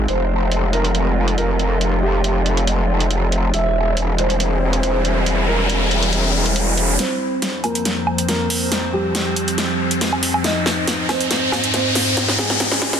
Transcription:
Already playing: ambient pad G#3 C4
0.08 wobble bass F1, ambient pad F4, felt piano C5, closed hi-hat
0.52 closed hi-hat
0.73 felt piano A#4, closed hi-hat
0.85 closed hi-hat
0.95 closed hi-hat
1.28 closed hi-hat
1.38 felt piano A#4, closed hi-hat
1.59 closed hi-hat
1.81 closed hi-hat
2.03 felt piano G4
2.24 closed hi-hat
2.46 closed hi-hat
2.57 closed hi-hat
2.67 closed hi-hat
3.00 closed hi-hat
3.11 closed hi-hat
3.32 closed hi-hat
3.54 wobble bass E1, ambient pad G3 C4 E4, felt piano E5, closed hi-hat, riser
3.97 closed hi-hat
4.18 felt piano C5, closed hi-hat
4.30 closed hi-hat
4.40 closed hi-hat
4.73 closed hi-hat
4.83 felt piano C5, closed hi-hat
5.05 closed hi-hat
5.26 closed hi-hat
5.48 felt piano A#4
5.70 closed hi-hat
5.91 closed hi-hat
6.03 closed hi-hat
6.13 closed hi-hat
6.46 closed hi-hat
6.56 closed hi-hat
6.77 closed hi-hat
6.99 ambient pad F2 F3 C4 C5, felt piano C4 C5, snare, closed hi-hat, riser
7.42 snare, closed hi-hat
7.64 felt piano A#3 A#4, closed hi-hat, low woodblock
7.75 closed hi-hat
7.85 snare, closed hi-hat
8.07 low woodblock
8.18 closed hi-hat
8.29 felt piano A#3 A#4, snare, closed hi-hat
8.50 open hi-hat
8.72 snare, closed hi-hat
8.93 felt piano G3 G4
9.15 snare, closed hi-hat
9.36 closed hi-hat
9.48 closed hi-hat
9.58 snare, closed hi-hat
9.91 closed hi-hat
10.01 snare, closed hi-hat
10.13 low woodblock
10.23 open hi-hat
10.34 low woodblock
10.44 ambient pad G#2 D#4 D#5, felt piano D#4 D#5, snare, closed hi-hat
10.66 snare
10.87 snare, closed hi-hat
11.09 felt piano C4 C5, snare, closed hi-hat, low woodblock
11.20 closed hi-hat
11.31 snare, closed hi-hat
11.52 snare, low woodblock
11.64 closed hi-hat
11.74 felt piano C4 C5, snare, closed hi-hat
11.95 snare, open hi-hat
12.17 snare, closed hi-hat
12.28 snare
12.39 felt piano G#3 G#4, snare
12.50 snare
12.60 snare, closed hi-hat
12.72 snare
12.82 snare, closed hi-hat
12.93 snare, closed hi-hat

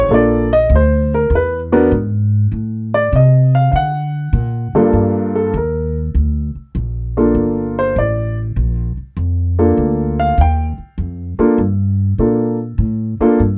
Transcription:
Already playing: grand piano C#5
0.09 upright bass A#1, grand piano A#3 D4 F4 A4
0.14 grand piano D5
0.53 grand piano D#5
0.70 upright bass D2
0.76 grand piano C5
1.14 grand piano A#4
1.30 upright bass E2
1.35 grand piano B4
1.72 grand piano B3 D4 F#4 A#4
1.92 upright bass G#2
2.52 upright bass A2
2.94 grand piano D5
3.12 upright bass C3, grand piano D#5
3.55 grand piano F5
3.72 upright bass D3, grand piano F5
3.76 grand piano F#5
4.33 upright bass A#2
4.73 grand piano G2 A#3 D4 F4 A4, muted upright bass stroke
4.93 upright bass G2
5.35 grand piano A4
5.54 upright bass D#2, grand piano A#4
6.14 upright bass D2
6.55 muted upright bass stroke
6.75 upright bass A#1
7.17 grand piano A#3 D4 F4 A4
7.35 upright bass G1
7.79 grand piano C5
7.96 upright bass A1, grand piano D5
8.56 upright bass A#1
8.97 muted upright bass stroke
9.17 upright bass F2
9.59 grand piano A#3 D4 F4 A4
9.77 upright bass D2
10.20 grand piano F5
10.38 upright bass D#2, grand piano G5
10.78 muted upright bass stroke
10.98 upright bass F2
11.38 grand piano A#3 D4 F4 A4, muted upright bass stroke
11.58 upright bass G2
12.18 upright bass A#2, grand piano A#3 D4 F4 A4
12.78 upright bass A2
13.20 grand piano A#3 D4 F4 A4, muted upright bass stroke
13.40 upright bass G2

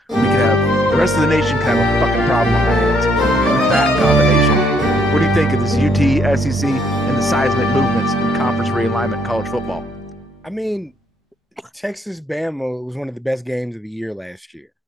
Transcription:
0.09 harpsichord A#3 D4 G4
0.14 double bass section G1, harpsichord G2, cello section G2, viola section A#3, oboe G4, violin section G4 G5
0.41 viola section A#3
0.66 viola section A#3, oboe C5, violin section C5 C6
0.91 double bass section G1, harpsichord G2, cello section G2, viola section A#3, oboe A#4, violin section A#4 A#5
1.18 viola section A#3
1.41 viola section A#3, oboe A4, violin section A4 A5
1.62 harpsichord A#3 D4 G4
1.66 double bass section A#1, harpsichord A#2, cello section A#2, viola section A#3, oboe G4, violin section G4 G5
1.93 viola section A#3
2.17 viola section A#3, oboe F4, violin section F4 F5
2.43 double bass section A#1, harpsichord A#2, cello section A#2, viola section A#3, violin section G4 G5, oboe G4
2.69 viola section A#3, violin section A4 A5, oboe A4
2.93 viola section A#3, violin section A#4 A#5, oboe A#4
3.16 harpsichord A3 D#4 A4, viola section A3, violin section C5 C6
3.20 double bass section C2, harpsichord C3, cello section C3, oboe C5
3.45 viola section A3, violin section D5 D6, oboe D5
3.59 violin section D#5 D#6, oboe D#5
3.70 viola section A3, violin section F5 F6, oboe F5
3.86 violin section D#5 D#6, oboe D#5
3.95 harpsichord A3 D4 F#4, viola section A3, violin section D6
3.99 double bass section D2, cello section D3, harpsichord D3, oboe D5, violin section D5
4.26 viola section A3
4.53 viola section A3, oboe F#4, violin section F#4 F#5
4.78 cello section G2, harpsichord A#3 D4 G4, viola section A#3, violin section G5
4.82 double bass section G1, harpsichord G2, oboe G4, violin section G4
5.12 viola section A#3
5.40 viola section A#3
5.70 double bass section G1, harpsichord G2, cello section G2, viola section A#3
6.00 viola section A#3
6.33 viola section A#3
6.62 double bass section G1, cello section G2, harpsichord G3, viola section A#3, violin section G4 G5, oboe D5
6.71 harpsichord A#3
6.78 harpsichord D4
6.85 harpsichord G4
6.92 harpsichord D5

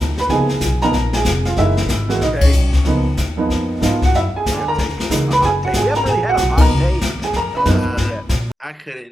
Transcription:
Already playing: upright bass D2
0.17 upright piano B4 B5, snare
0.29 upright bass C#2, upright piano F3 A#3 B3 D#4 G#4 G#5, brush sweep, kick, snare
0.49 snare
0.61 upright bass B1, kick, snare, hi-hat pedal
0.81 upright piano F3 A#3 B3 D#4 A#4 A#5, snare
0.93 upright bass A#1, brush sweep, kick, snare
1.13 upright piano G#4 G#5, snare
1.25 upright bass F1, kick, snare, hi-hat pedal
1.45 upright piano F4 F5, snare
1.56 upright bass F#1, upright piano E3 G#3 A#3 D#4 E5, brush sweep, kick, snare
1.61 upright piano E4
1.77 snare
1.89 upright bass G#1, kick, snare, hi-hat pedal
2.09 upright piano E3 G#3 A#3 F#4, snare
2.21 upright bass A#1, upright piano D#4 D#5, brush sweep, kick, snare
2.41 upright piano C#4 C#5, kick, ride
2.52 upright bass B1, hi-hat pedal
2.73 muted upright bass stroke, kick, snare
2.85 upright bass C#2, upright piano F3 A#3 B3 D#4, brush sweep, snare
3.17 upright bass D#2, kick, snare, hi-hat pedal
3.37 upright piano F3 A#3 B3 D#4
3.50 upright bass F2, brush sweep, kick, snare
3.80 upright bass G#2, upright piano F3 A#3 B3 D#4 F5, kick, snare, hi-hat pedal
3.85 upright piano F4
4.02 upright piano F#4 F#5, kick, snare
4.14 upright bass F#2, upright piano E4 E5, brush sweep, snare
4.34 upright piano G#4 G#5, muted upright bass stroke
4.46 upright bass E2, kick, snare, hi-hat pedal
4.57 upright piano G#5
4.68 upright piano A#4 A#5
4.78 upright bass D#2, brush sweep, kick, snare
4.89 snare
4.98 muted upright bass stroke, snare
5.10 upright bass C#2, upright piano E3 G#3 A#3 D#4, kick, snare, hi-hat pedal
5.30 upright piano B4 B5, snare
5.42 upright bass F#1, upright piano G#4 G#5, brush sweep, kick, snare
5.65 upright piano F#4 F#5
5.73 upright bass G#1, upright piano G#4 G#5, kick, snare, hi-hat pedal
5.89 upright piano A5
5.94 upright piano A#4 A#5, snare
6.05 upright bass A#1, upright piano G#4 G#5, brush sweep, kick, snare
6.29 upright piano F#4 F#5
6.37 upright bass B1, kick, snare, hi-hat pedal
6.57 upright piano F3 A#3 B3 D#4, kick, ride
6.61 upright piano A#4 A#5
6.69 upright bass C#2, brush sweep
6.80 upright bass B1
6.91 upright bass G#1
7.01 upright bass D#2, kick, snare, hi-hat pedal
7.22 upright piano G#4 G#5, snare
7.33 upright bass F2, upright piano A#4 A#5, brush sweep, kick, snare
7.54 upright piano B4 B5, muted upright bass stroke
7.65 upright bass F#2, upright piano F3 A#3 B3 D#4, kick, snare, hi-hat pedal
7.86 muted upright bass stroke
7.97 upright bass G#2, brush sweep, kick, snare
8.17 muted upright bass stroke
8.29 upright bass A#2, kick, snare, hi-hat pedal

